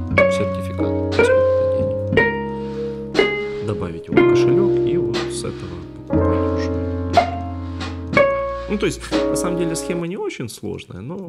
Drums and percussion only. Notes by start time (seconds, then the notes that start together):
0.12 brush sweep
1.12 brush sweep, snare, hi-hat pedal
2.14 brush sweep
3.14 brush sweep, snare, hi-hat pedal
4.13 brush sweep
5.14 brush sweep, snare, hi-hat pedal
6.13 brush sweep
7.13 brush sweep, snare, hi-hat pedal
7.79 snare
8.13 brush sweep, snare
9.11 brush sweep, snare, hi-hat pedal